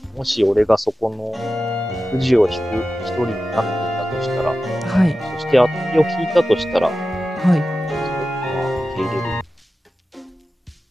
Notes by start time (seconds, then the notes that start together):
1.33 A#2 C#4 A#4 F5
1.90 F#2 F#5
2.45 F2 F4 G#5
2.72 F#5
3.00 F#2 F5
3.28 D#5
3.53 A2 C4 C5 F5
4.11 C3 F5
4.63 A#2 C#4 A#4 C#5
4.94 D#5
5.20 D#3 F5
5.48 F#5
5.73 F#3 F5
6.28 A#3 D#5
6.82 F#3 G#4 C#5
7.37 D#3 F#4
7.88 C#3 C#4 F4 G#4 G#5
8.44 C3 A#5
8.97 A#2 G#4 C6
9.25 A#5